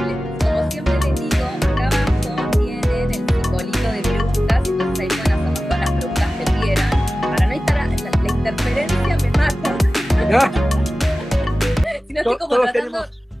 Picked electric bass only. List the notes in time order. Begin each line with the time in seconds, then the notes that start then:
0.41 D#2
0.86 C#2
1.32 D#2
1.62 G#1
2.07 G#1
2.83 E1
3.29 E1
3.74 G#1
4.04 F#1
4.50 F#1
5.26 D#2
5.71 C#2
6.17 D#2
6.47 G#1
6.92 G#1
7.68 E1
8.13 E1
8.59 G#1
8.89 F#1
9.34 F#1
10.10 D#2
10.56 C#2
11.01 D#2
11.31 G#1
11.77 G#1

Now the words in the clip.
como siempre les digo, acá abajo tienen el simbolito de preguntas, entonces ahí pueden hacernos todas las preguntas que quieran. Para no estar, la, interferencia me mata. si no estoy como tratando